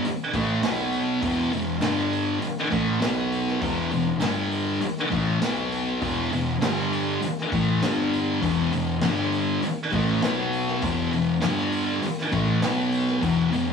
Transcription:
0.05 muted distorted electric guitar stroke, muted picked electric bass stroke, open hi-hat
0.33 A1 A2 E3 A3, kick, open hi-hat
0.62 B1 B2 F#3 B3, snare, clap, open hi-hat
0.93 open hi-hat
1.21 E1 E2 B2 E3, kick, open hi-hat
1.51 E1 E2 B2, open hi-hat
1.81 G1 G2 D3 G3, snare, clap, open hi-hat
2.13 open hi-hat
2.40 muted distorted electric guitar stroke, open hi-hat
2.45 muted picked electric bass stroke
2.57 snare
2.70 A1 A2 E3 A3, kick, open hi-hat
3.00 B2 F#3 B3, snare, clap, open hi-hat
3.05 B1
3.32 open hi-hat
3.47 snare
3.60 E1 E2 B2 E3, kick, open hi-hat
3.91 E1 E2 B2, open hi-hat
4.20 G1 G2 D3 G3, snare, clap, open hi-hat
4.52 open hi-hat
4.81 muted distorted electric guitar stroke, open hi-hat
4.97 snare
5.10 A1 A2 E3 A3, kick, open hi-hat
5.40 B1 B2 F#3 B3, snare, clap, open hi-hat
5.72 open hi-hat
6.01 E1 E2 B2 E3, kick, open hi-hat
6.31 E1 E2 B2, open hi-hat
6.61 G1 G2 D3 G3, snare, clap, open hi-hat
6.93 open hi-hat
7.22 muted distorted electric guitar stroke, muted picked electric bass stroke, open hi-hat
7.38 snare
7.52 A1 A2 E3 A3, kick, open hi-hat
7.82 G1 G2 D3 G3, snare, clap, open hi-hat
8.13 open hi-hat
8.41 E1 E2 B2 E3, kick, open hi-hat
8.72 E1 E2 B2, open hi-hat
9.02 G1 G2 D3 G3, snare, clap, open hi-hat
9.32 open hi-hat
9.62 muted distorted electric guitar stroke, muted picked electric bass stroke, open hi-hat
9.92 A1 A2 E3 A3, kick, open hi-hat
10.22 B1 B2 F#3 B3, snare, clap, open hi-hat
10.53 open hi-hat
10.68 snare
10.82 E1 E2 B2 E3, kick, open hi-hat
11.11 E1 E2 B2, open hi-hat
11.41 G1 G2 D3 G3, snare, clap, open hi-hat
11.72 open hi-hat
12.03 muted distorted electric guitar stroke, muted picked electric bass stroke, open hi-hat
12.18 snare
12.32 A1 A2 E3 A3, kick, open hi-hat
12.61 B1 B2 F#3 B3, snare, clap, open hi-hat
12.92 open hi-hat
13.07 snare
13.20 E1 E2 B2 E3, kick, open hi-hat
13.51 E1 E2 B2, open hi-hat

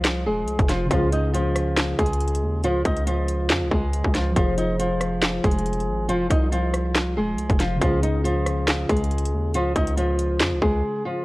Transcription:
Already playing: C2 F3 F4 G#4 C5
0.05 snare, clap, closed hi-hat
0.26 D#1 G#3 G#4
0.43 C2
0.48 closed hi-hat
0.59 F1, kick, closed hi-hat
0.69 F3 F4, snare, closed hi-hat
0.86 C#3 C#4
0.91 C#2 F3 F4, kick, closed hi-hat
0.95 G#4
1.12 D#4 D#5, closed hi-hat
1.33 F3 F4, closed hi-hat
1.56 cross-stick, closed hi-hat
1.77 snare, clap, closed hi-hat
1.99 C#2 G#3 G#4, kick, closed hi-hat
2.06 closed hi-hat
2.13 closed hi-hat
2.20 closed hi-hat
2.28 closed hi-hat
2.35 closed hi-hat
2.42 D#2
2.64 C#2 F3 F4, closed hi-hat
2.85 C#2 D#4 D#5, kick, closed hi-hat, open hi-hat
2.97 closed hi-hat
3.07 F3 F4, closed hi-hat
3.28 closed hi-hat
3.50 F2, snare, clap, closed hi-hat
3.61 C#2
3.71 C#2 G#3 G#4, kick
3.93 closed hi-hat
4.04 C#2, kick
4.15 F3 F4, snare, closed hi-hat
4.32 F3 F4
4.36 F1 F3 F4 G#4, kick, closed hi-hat
4.41 C5
4.58 D#4 D#5, closed hi-hat
4.79 F3 F4, closed hi-hat
5.01 cross-stick, closed hi-hat
5.23 snare, clap, closed hi-hat
5.44 F1 G#3 G#4, kick, closed hi-hat
5.51 closed hi-hat
5.59 closed hi-hat
5.66 closed hi-hat
5.73 closed hi-hat
5.80 closed hi-hat
5.87 G#1
6.09 F1 F3 F4, closed hi-hat
6.30 C2 D#4 D#5, kick, closed hi-hat
6.52 F3 F4, closed hi-hat
6.74 cross-stick, closed hi-hat
6.95 snare, clap, closed hi-hat
7.17 D#1 G#3 G#4
7.33 C2
7.38 closed hi-hat
7.50 F1, kick, closed hi-hat
7.60 F3 F4, snare, closed hi-hat
7.77 C#3 C#4
7.81 C#2 F3 F4, kick, closed hi-hat
7.86 G#4
8.03 D#4 D#5, closed hi-hat
8.24 F3 F4, closed hi-hat
8.46 cross-stick, closed hi-hat
8.68 snare, clap, closed hi-hat
8.89 C#2 G#3 G#4, kick, closed hi-hat
8.97 closed hi-hat
9.04 closed hi-hat
9.11 closed hi-hat
9.18 closed hi-hat
9.25 closed hi-hat
9.33 D#2
9.54 C#2 F3 F4, closed hi-hat
9.76 C#2 D#4 D#5, kick, closed hi-hat, open hi-hat
9.87 closed hi-hat
9.97 F3 F4, closed hi-hat
10.19 closed hi-hat
10.40 F2, snare, clap, closed hi-hat
10.52 C#2
10.62 C#2 G#3 G#4, kick
11.05 F3 F4

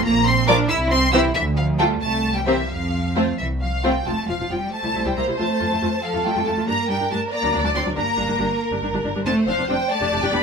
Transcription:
0.05 A#1 A#3 A#5
0.26 C4 C6
0.47 F3 D4 F4 A#4 D5 D6
0.69 C2 E4 E6
0.91 C4 C6
1.12 E3 C4 E4 G4 C5 E6
1.34 D2 E3 E5
1.56 F3 F5
1.78 G3 A3 F4 A4 G5
2.01 C2 A3 A5
2.35 G3 G5
2.47 E3 A#3 C4 G4 C5 E5
2.69 F2 F3 F5
3.16 A3 C4 F4 C5
3.38 C2 E3 E5
3.61 F3 F5
3.84 G3 A3 C4 F4 C5 G5
4.06 F1 F3 A3 F4 A5
4.28 F1 F3 F4 F5
4.39 F1 F3 F4
4.50 F1 F3 G3 F4 G5
4.72 A3 C5 A5
4.84 C2 G3 E4
4.95 C2 G3 E4
5.05 C2 G3 E4 G5
5.17 C2 G3 A#3 E4 A#5
5.27 C2 G3 E4
5.38 F2 A3 F4 A5
5.60 F2 A3 F4
5.71 F2 A3 F4
5.82 F2 A3 F4
6.03 F3 A4 F5
6.14 F2 A3 F4
6.25 F2 G3 A3 F4 G5
6.36 F2 A3 F4
6.46 F2 A3 F4 A5
6.57 F2 A3 F4
6.67 G2 G3 A#3 D4 A#4 A#5
6.89 G2 G3 D4 G5
7.01 G2 G3 D4
7.10 G2 G3 A3 D4 A5
7.32 A#3 D5 A#5
7.43 D2 F#3 D4
7.53 D2 F#3 D4
7.64 D2 F#3 A3 D4 A5
7.74 D2 F#3 C4 D4 C6
7.85 D2 F#3 D4
7.96 G1 G3 A#3 D4 A#4 A#5
8.17 G1 G3 D4
8.28 G1 G3 D4
8.39 G1 G3 D4
8.72 G1 G3 D4
8.82 G1 G3 D4
8.93 G1 G3 D4
9.04 G1 G3 D4
9.15 G1 G3 D4
9.26 F1 A3 C4 D4 C5 A5
9.47 F1 F3 C4 D4 F5
9.58 F1 C4 D4
9.69 F1 G3 C4 D4 G5
9.90 A3 D5 A5
10.01 F1 D4 G4
10.12 F1 D4 G4
10.22 F1 G3 D4 G4 G5
10.33 F1 B3 D4 G4 B5

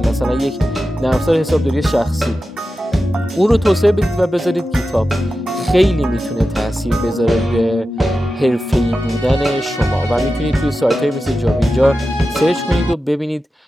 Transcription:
0.03 B1 G#3 A3 C#4 D#4 C#5, kick, closed hi-hat, muted triangle
0.24 A3 D#4 G#4, muted triangle
0.39 F4 F5, muted clean electric guitar stroke, closed hi-hat, triangle
0.60 A1 D#4 D#5, muted clean electric guitar stroke, kick, closed hi-hat, muted triangle
0.75 A1, cross-stick, closed hi-hat, muted triangle
0.97 muted clean electric guitar stroke, muted triangle
1.11 G#1 A3 C#4 D#4 G#4 C#5, kick, closed hi-hat, triangle
1.34 cross-stick, muted triangle
1.42 A#4
1.48 E2 F#3 G#3 B3 D#4 B4, muted clean electric guitar stroke, closed hi-hat, muted triangle
1.69 muted clean electric guitar stroke, muted triangle
1.84 F#4 G#4 D#5, kick, closed hi-hat, triangle
2.06 D#2, muted clean electric guitar stroke, muted triangle
2.21 muted clean electric guitar stroke, cross-stick, closed hi-hat, muted triangle
2.42 muted clean electric guitar stroke, closed hi-hat, muted triangle
2.57 F#4 G#4 D#5, open hi-hat, triangle
2.77 F#4 G#4 E5, muted triangle
2.92 F#2 G#3 A#3 C#4 F4 C#5, muted clean electric guitar stroke, kick, closed hi-hat, muted triangle
3.14 F#4 A#4 F5, muted triangle
3.29 muted clean electric guitar stroke, closed hi-hat, triangle
3.51 F2, muted clean electric guitar stroke, kick, muted triangle
3.65 F2 D#4 D#5, cross-stick, closed hi-hat, muted triangle
3.87 muted clean electric guitar stroke, muted triangle
4.01 G#1 F4 F#4 C5 F5, kick, closed hi-hat, triangle
4.23 muted clean electric guitar stroke, muted triangle
4.37 C4 C5, muted clean electric guitar stroke, closed hi-hat, muted triangle
4.59 muted clean electric guitar stroke, muted triangle
4.74 F#4 C5 F5, muted fingered electric bass stroke, kick, closed hi-hat, triangle
4.95 F#1, muted clean electric guitar stroke, muted triangle
5.10 F#3 A#3 C4 F4, muted clean electric guitar stroke, cross-stick, closed hi-hat, muted triangle
5.31 muted clean electric guitar stroke, muted triangle
5.46 F4 F#4 C5 F5, cross-stick, open hi-hat, triangle
5.67 F#4 C5 F#5, kick, muted triangle
5.81 B1 G#3 A3 C#4 D#4 D#5, muted clean electric guitar stroke, kick, closed hi-hat, muted triangle
6.03 A3 D#4 G#4, muted triangle
6.17 C#4 C#5, muted clean electric guitar stroke, closed hi-hat, triangle
6.40 A1, muted clean electric guitar stroke, kick, muted triangle
6.55 A1, cross-stick, closed hi-hat, muted triangle
6.76 muted clean electric guitar stroke, muted triangle
6.90 G#1 A3 B3 D#4 G#4 B4, kick, closed hi-hat, triangle
7.11 A#3 A#4, muted clean electric guitar stroke, muted triangle
7.27 F#1 A#3 F4 A#4 C#5, kick, snare, crash
7.98 F#1 F4 F#4 A#4 C#5 F#5, kick, snare, crash
8.72 G#1 B3 F#4 A#4 F#5, muted clean electric guitar stroke, kick, closed hi-hat
8.93 F#4 B4 D#5
9.08 muted clean electric guitar stroke, closed hi-hat
9.29 muted clean electric guitar stroke, kick
9.44 D#4 D#5, muted clean electric guitar stroke, cross-stick, closed hi-hat
9.66 muted clean electric guitar stroke
9.80 F#1 F#4 B4 F5, kick, closed hi-hat
10.02 muted clean electric guitar stroke, cross-stick
10.17 A#1 A#3 B3 C#4 F#4 B4 C#5 D#5, closed hi-hat
10.53 G#1 F#4 B4 D#5, kick, closed hi-hat
10.75 muted clean electric guitar stroke
10.89 B3 F#4 B4 D#5, cross-stick, closed hi-hat
11.11 closed hi-hat
11.25 G#1 F4 F5, muted clean electric guitar stroke, cross-stick, closed hi-hat
11.47 F#4 B4 D#5, kick
11.62 C#2 A#3 B3 D#4 F4 G#4 G#5, muted clean electric guitar stroke, kick, closed hi-hat
11.83 B3 F4 A#4
11.99 muted clean electric guitar stroke, closed hi-hat
12.20 muted clean electric guitar stroke, kick, closed hi-hat
12.35 C#4 C#5, muted clean electric guitar stroke, cross-stick, closed hi-hat
12.56 muted clean electric guitar stroke
12.71 B1 A#3 B3 D#4 F4 B4, kick, closed hi-hat

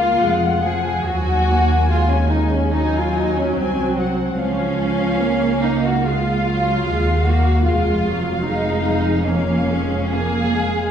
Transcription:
Already playing: C#2 A#3 F4 F5
0.22 F1 F2 G#3 F#5
0.64 F3 G#4
1.05 D#2 F#3 F#4 G#5
1.50 A#3
1.90 G#3 F4
2.12 C#4
2.31 D#4
2.55 C#4
2.74 F#3 D#4 G#5
2.98 F4
3.17 D#4
3.39 C#4
3.57 C2 C4 G#5
3.99 F#5
4.39 C#2 F3 C#4 F5
5.22 A#3
5.63 D#4
5.86 F#4
6.04 G#3 F4 F5
6.47 F#3
6.87 D#2 G#3
7.26 A#3 F#4
7.65 F1 F2 G#3 F4 F5
8.09 F#3
8.44 G#3 D#4
9.26 A#3 C#4 F5
9.72 G#3
10.12 A#3 G#4 F5
10.55 G#3

